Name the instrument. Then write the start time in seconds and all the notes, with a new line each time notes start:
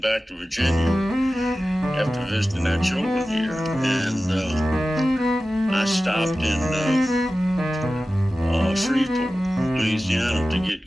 cello
0.59 E2
0.87 G3
1.12 C4
1.36 B3
1.59 F#3
1.83 D3
2.07 B2
2.31 G2
2.55 E2
2.80 F#3
3.04 B3
3.28 A3
3.51 E3
3.74 C3
3.99 A2
4.23 F#2
4.47 D#2
4.73 D#3
4.97 C4
5.21 B3
5.44 A3
5.68 G3
5.92 F#3
6.15 E3
6.39 D#2
6.62 D#3
6.86 C4
7.10 B3
7.33 F#3
7.58 D#3
7.83 B2
8.09 G2
8.34 E2
8.60 G3
8.85 C4
9.10 B3
9.33 F#3
9.57 C3
9.81 A2
10.05 F#2
10.26 D#2
10.52 F#3